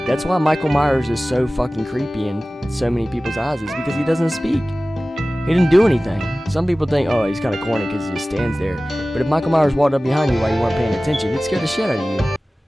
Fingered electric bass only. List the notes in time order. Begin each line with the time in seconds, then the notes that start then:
Already playing: G1
0.71 D2
2.62 C2
4.54 G1
5.18 B1
5.82 A1
6.46 G1
8.37 D2
10.29 F1
12.19 G1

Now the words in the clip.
That's why Michael Myers is so fucking creepy in so many people's eyes, is because he doesn't speak. He didn't do anything. Some people think, oh, he's kind of corny because he just stands there. But if Michael Myers walked up behind you while you weren't paying attention, it'd scare the shit out of you.